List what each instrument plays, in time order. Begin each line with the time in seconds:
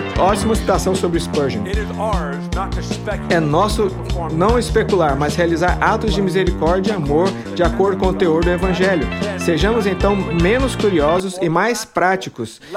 Already playing: picked electric bass G2, clean electric guitar G2 G3 A#3 D4, overdriven electric guitar C3 G3 A#3 E4, glockenspiel E6
0.06 clean electric guitar C5
0.14 picked electric bass A2, overdriven electric guitar C3 G3 A#3, clean electric guitar C3 A#4, kick, high tom
0.18 overdriven electric guitar E4
0.29 kick
0.33 picked electric bass G2, clean electric guitar G3 D5, overdriven electric guitar A#3 E4
0.38 overdriven electric guitar G3, floor tom
0.55 picked electric bass F2, kick, crash
0.74 picked electric bass F2, kick, closed hi-hat
0.95 snare, closed hi-hat
1.14 picked electric bass F2, kick, closed hi-hat
1.33 snare, closed hi-hat
1.54 closed hi-hat
1.73 picked electric bass F2, kick, closed hi-hat
1.93 closed hi-hat
2.13 picked electric bass F3, kick, snare, closed hi-hat
2.33 closed hi-hat
2.52 picked electric bass A#1, kick, closed hi-hat
2.72 picked electric bass A#1, kick, closed hi-hat
2.91 snare, closed hi-hat
3.11 picked electric bass D2, kick, closed hi-hat
3.30 snare, closed hi-hat
3.50 picked electric bass A#1, closed hi-hat
3.69 picked electric bass D2, kick, closed hi-hat
3.89 picked electric bass A#1, closed hi-hat
4.09 picked electric bass C2, kick, closed hi-hat
4.29 closed hi-hat
4.49 picked electric bass D#2, kick, closed hi-hat
4.69 picked electric bass D#2, kick, closed hi-hat
4.89 snare, closed hi-hat
5.09 picked electric bass D#2, kick, closed hi-hat
5.29 snare, closed hi-hat
5.48 closed hi-hat
5.68 picked electric bass D#2, kick, closed hi-hat
5.88 closed hi-hat
6.07 picked electric bass D#3, kick, snare, closed hi-hat
6.28 closed hi-hat
6.47 picked electric bass G2, kick, closed hi-hat
6.66 picked electric bass G2, kick, snare, closed hi-hat
6.86 snare, closed hi-hat
7.06 picked electric bass A#2, kick, closed hi-hat
7.25 snare, closed hi-hat
7.45 picked electric bass G2, snare, closed hi-hat
7.65 picked electric bass A#2, kick, closed hi-hat
7.84 picked electric bass G2, closed hi-hat
8.03 picked electric bass G2, kick, closed hi-hat
8.23 closed hi-hat
8.42 picked electric bass F2, clean electric guitar F3 E4 A4, kick, closed hi-hat
8.62 picked electric bass F2, clean electric guitar A4 E5, kick, closed hi-hat
8.82 clean electric guitar C4 C5, snare, closed hi-hat
8.93 clean electric guitar F5
9.01 picked electric bass F2, clean electric guitar G4, kick, closed hi-hat
9.12 clean electric guitar A4 E5
9.20 clean electric guitar G4 D5, snare, closed hi-hat
9.29 clean electric guitar A4
9.40 clean electric guitar C3 E5, closed hi-hat
9.51 clean electric guitar G4
9.59 picked electric bass F2, clean electric guitar A4, kick, closed hi-hat
9.72 clean electric guitar A4
9.80 clean electric guitar G4, snare, closed hi-hat
9.99 picked electric bass C2, clean electric guitar G3 A4, kick, closed hi-hat
10.10 clean electric guitar C5
10.20 clean electric guitar A3, closed hi-hat
10.31 clean electric guitar A4
10.38 picked electric bass A#1, clean electric guitar A#2 F3 D4 F4 C5, kick, closed hi-hat
10.43 clean electric guitar G4
10.59 picked electric bass A#1, clean electric guitar G4 A#4, kick, snare, closed hi-hat
10.79 clean electric guitar F3 D5, snare, closed hi-hat
10.91 clean electric guitar C5
10.99 picked electric bass D2, clean electric guitar D4, kick, snare, closed hi-hat
11.08 clean electric guitar F4 D5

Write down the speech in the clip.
ótima citação sobre Spurgeon. É nosso não especular, mas realizar atos de misericórdia e amor de acordo com o teor do Evangelho. Sejamos então menos curiosos e mais práticos,